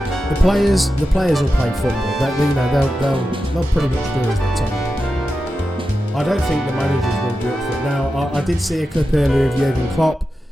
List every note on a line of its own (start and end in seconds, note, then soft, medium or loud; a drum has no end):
0.04 0.22 F#1 medium
0.04 0.34 A#3 medium
0.04 0.34 C#4 medium
0.04 0.34 F#4 medium
0.04 snare soft
0.04 ride medium
0.09 0.36 E4 loud
0.09 0.36 A#4 medium
0.09 0.36 C#5 loud
0.09 0.36 F#5 loud
0.23 muted upright bass stroke soft
0.23 kick medium
0.35 0.65 A#1 medium
0.35 0.54 A#3 medium
0.35 0.54 C#4 medium
0.35 0.54 E4 medium
0.35 0.55 A#4 medium
0.35 hi-hat pedal medium
0.35 ride medium
0.39 0.55 C#4 medium
0.39 0.55 F#4 medium
0.39 0.55 E5 loud
0.52 0.95 E3 medium
0.52 0.62 F#3 loud
0.52 0.95 A#3 medium
0.52 0.62 C4 medium
0.52 0.95 C#4 medium
0.52 0.61 E4 medium
0.52 0.61 A#4 loud
0.52 snare soft
0.58 0.96 A#3 medium
0.58 0.96 E4 medium
0.58 0.97 F#4 medium
0.58 0.97 C#5 medium
0.66 0.96 C2 loud
0.66 ride medium
0.97 1.27 D#2 loud
0.97 hi-hat pedal soft
0.97 ride medium
1.15 1.56 G3 loud
1.15 1.56 D4 loud
1.15 1.56 F4 loud
1.15 1.56 C5 loud
1.27 1.58 F2 medium
1.27 1.37 D3 medium
1.27 1.37 A3 medium
1.27 1.37 D4 medium
1.27 ride medium
1.32 1.40 C4 loud
1.32 1.40 G4 medium
1.32 1.40 A4 medium
1.32 1.40 D5 loud
1.47 1.77 C4 loud
1.47 1.77 D4 loud
1.47 1.77 F4 medium
1.47 kick loud
1.47 crash medium
1.52 1.78 D4 medium
1.52 1.78 A4 loud
1.52 1.78 C5 medium
1.52 1.78 F5 loud
1.58 1.88 G2 loud
1.58 hi-hat pedal medium
1.77 2.18 G3 loud
1.77 1.91 C4 loud
1.77 2.18 D4 medium
1.77 1.91 D4 medium
1.77 2.18 F4 loud
1.77 1.91 G4 medium
1.77 2.18 A4 loud
1.77 1.91 A4 medium
1.77 1.91 C5 medium
1.77 kick medium
1.77 ride medium
1.82 1.91 G5 loud
1.89 2.19 A2 loud
1.89 2.22 C3 loud
1.89 2.22 D3 loud
1.89 2.22 A3 loud
1.89 ride medium
1.94 2.23 G4 loud
1.94 2.23 C5 loud
1.94 2.23 D5 loud
1.94 2.23 A5 loud
2.20 2.50 F2 loud
2.20 2.52 C4 medium
2.20 2.52 D4 medium
2.20 2.52 G4 loud
2.20 hi-hat pedal soft
2.20 ride medium
2.25 2.54 D4 loud
2.25 2.54 A4 loud
2.25 2.54 C5 loud
2.25 2.54 G5 loud
2.39 snare medium
2.39 ride medium
2.51 2.80 C#2 medium
2.51 2.81 G3 medium
2.51 2.81 B3 medium
2.51 2.81 F#4 medium
2.51 ride medium
2.55 2.82 E4 medium
2.55 2.82 B4 loud
2.55 2.82 C#5 medium
2.55 2.82 F#5 loud
2.81 3.11 E2 loud
2.81 3.00 G3 medium
2.81 3.00 B3 medium
2.81 3.00 E4 medium
2.81 hi-hat pedal medium
2.81 ride medium
2.85 3.01 C#4 medium
2.85 3.01 G4 medium
2.85 3.01 B4 medium
2.85 3.01 E5 loud
2.99 3.44 E3 medium
2.99 3.40 F#3 loud
2.99 3.44 A#3 medium
2.99 3.41 C#4 loud
2.99 3.45 C#4 medium
2.99 3.41 E4 loud
2.99 3.41 A#4 loud
2.99 snare medium
3.04 3.46 A#3 medium
3.04 3.45 E4 medium
3.04 3.45 F#4 medium
3.04 3.45 C#5 medium
3.12 3.42 F#2 loud
3.12 snare medium
3.32 snare medium
3.42 3.73 C#2 loud
3.42 snare medium
3.42 hi-hat pedal medium
3.62 kick medium
3.62 crash medium
3.74 4.04 B1 medium
3.74 3.84 F#3 medium
3.74 3.84 A3 medium
3.74 3.85 B3 medium
3.74 3.84 D4 medium
3.74 3.85 F#4 medium
3.74 3.85 A4 medium
3.74 3.84 D5 loud
3.92 4.00 F#3 loud
3.92 4.22 A3 loud
3.92 4.01 B3 medium
3.92 4.01 D4 loud
3.92 4.22 D4 medium
3.92 4.23 D4 medium
3.92 4.23 F#4 medium
3.92 4.01 A4 loud
3.92 4.22 A4 medium
3.92 4.23 B4 medium
3.92 4.23 F#5 loud
3.92 kick loud
3.92 crash loud
4.04 4.35 A1 loud
4.04 hi-hat pedal medium
4.24 4.32 E4 medium
4.24 4.31 G4 medium
4.24 ride medium
4.28 4.32 A4 medium
4.28 4.32 C5 medium
4.28 4.32 G5 loud
4.35 4.65 F#1 loud
4.35 4.65 D3 medium
4.35 4.65 F#3 medium
4.35 4.65 A3 medium
4.35 4.66 F#4 loud
4.35 4.66 B4 medium
4.35 4.66 D5 loud
4.35 4.66 A5 loud
4.53 4.94 F#3 loud
4.53 4.94 B3 medium
4.53 4.95 D4 medium
4.53 4.94 E4 loud
4.66 4.95 A1 loud
4.66 4.97 A3 medium
4.66 4.97 D4 medium
4.66 4.97 F#4 medium
4.66 4.97 B4 loud
4.66 hi-hat pedal medium
4.66 ride medium
4.70 4.97 D4 loud
4.70 4.97 A4 loud
4.70 4.97 F#5 loud
4.85 ride medium
4.96 5.26 C2 medium
4.96 5.29 G3 medium
4.96 5.29 A#3 medium
4.96 5.29 F4 medium
4.96 snare soft
4.96 ride medium
5.00 5.29 D#4 loud
5.00 5.29 A#4 loud
5.00 5.29 C5 loud
5.00 5.29 F5 loud
5.16 kick medium
5.28 5.57 D#2 medium
5.28 5.48 G3 medium
5.28 5.48 A#3 medium
5.28 5.48 C4 medium
5.28 5.48 D#4 medium
5.28 5.48 G4 medium
5.28 5.48 A#4 medium
5.28 5.48 D#5 loud
5.28 hi-hat pedal medium
5.28 ride medium
5.47 5.88 D#3 medium
5.47 5.87 G3 loud
5.47 5.87 A3 medium
5.47 5.88 A3 medium
5.47 5.87 C4 medium
5.47 5.87 D#4 medium
5.47 5.88 D#4 medium
5.47 5.87 F4 medium
5.47 5.88 G4 medium
5.47 5.87 A4 loud
5.47 5.88 C5 medium
5.47 ride medium
5.58 5.88 F2 loud
5.58 ride medium
5.78 snare medium
5.88 6.18 G#2 loud
5.88 hi-hat pedal medium
5.88 ride medium
6.08 ride medium
6.19 6.49 G2 medium
6.19 6.37 F#3 medium
6.19 6.65 G3 loud
6.19 6.65 B3 loud
6.19 6.37 B3 medium
6.19 6.39 B3 medium
6.19 6.37 D4 medium
6.19 6.65 F#4 medium
6.19 6.39 F#4 medium
6.19 6.65 A4 loud
6.19 6.38 A4 medium
6.19 6.38 D5 loud
6.19 ride medium
6.38 6.67 B3 loud
6.38 6.67 D4 loud
6.38 6.68 D4 medium
6.38 6.67 F#4 medium
6.38 6.68 A4 medium
6.38 6.68 B4 medium
6.38 6.68 F#5 loud
6.38 kick loud
6.38 crash medium
6.50 6.80 A2 medium
6.50 hi-hat pedal medium
6.69 7.00 B3 loud
6.69 7.00 D4 loud
6.69 7.00 D4 medium
6.69 7.00 G4 medium
6.69 7.01 A4 medium
6.69 7.00 B4 loud
6.69 7.00 G5 loud
6.69 ride medium
6.80 7.10 F#2 loud
6.80 ride medium
6.99 7.29 D3 loud
6.99 7.29 F#3 loud
6.99 7.29 A3 medium
6.99 7.29 F#4 loud
6.99 7.29 B4 loud
6.99 7.29 D5 loud
6.99 7.29 A5 loud
6.99 kick medium
7.10 7.41 G2 loud
7.10 hi-hat pedal medium
7.10 ride medium
7.30 ride medium
7.40 7.71 A2 medium
7.40 8.02 G3 loud
7.40 8.02 C4 loud
7.40 8.00 C4 medium
7.40 8.02 E4 loud
7.40 8.00 E4 medium
7.40 8.00 G4 medium
7.40 8.02 A4 loud
7.40 8.00 A4 medium
7.40 ride medium
7.44 8.00 C5 medium
7.44 8.00 G5 loud
7.72 8.01 E2 medium
7.72 hi-hat pedal medium
7.72 ride medium
7.91 ride medium
8.02 8.32 D2 loud
8.21 floor tom medium
8.32 8.63 F#2 loud
8.32 snare medium
8.32 hi-hat pedal soft
8.52 kick medium
8.52 crash medium
8.64 8.93 G2 medium
8.94 9.24 C2 medium
8.94 snare medium
8.94 hi-hat pedal medium
8.94 ride medium
9.13 9.25 F#3 medium
9.13 9.26 B3 medium
9.13 9.26 D4 medium
9.13 9.26 A4 medium
9.13 ride medium
9.24 9.55 D2 medium
9.24 9.55 A3 medium
9.24 9.55 D4 medium
9.24 9.55 F#4 medium
9.24 ride medium
9.28 9.56 B4 loud
9.44 kick medium
9.55 9.73 E2 loud
9.55 9.74 D3 medium
9.55 9.74 A3 medium
9.55 9.74 B3 medium
9.55 9.74 G4 medium
9.55 snare medium
9.55 hi-hat pedal medium
9.55 ride medium
9.74 10.15 E3 medium
9.74 10.15 F#3 medium
9.74 10.15 A#3 medium
9.74 10.15 C#4 medium
9.74 10.15 E4 medium
9.74 10.15 F#4 medium
9.74 10.15 C5 medium
9.74 muted upright bass stroke soft
9.74 kick medium
9.74 crash medium
9.86 10.04 F#2 medium
10.05 muted upright bass stroke soft